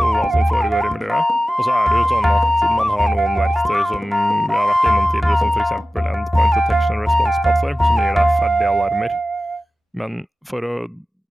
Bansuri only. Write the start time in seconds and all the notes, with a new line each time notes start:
0.02 C6
0.13 A#5
0.22 G5
0.31 F5
0.41 G5
0.50 A#5 C6
0.62 G5
0.71 F5
0.82 C6
1.11 A#5
1.48 C6
2.23 A#5
2.79 D6
2.89 C6
2.98 A#5
3.07 G5
3.16 F5
3.26 G5
3.36 F5
3.45 G5
3.55 A#5
3.65 C6
3.74 D6
3.85 C6
4.11 A#5
4.50 C6
5.25 A#5
6.35 A#5
6.53 G5
6.71 F5
7.07 A#5
7.27 G5
7.45 F5
7.79 A#5
7.97 G5
8.15 F5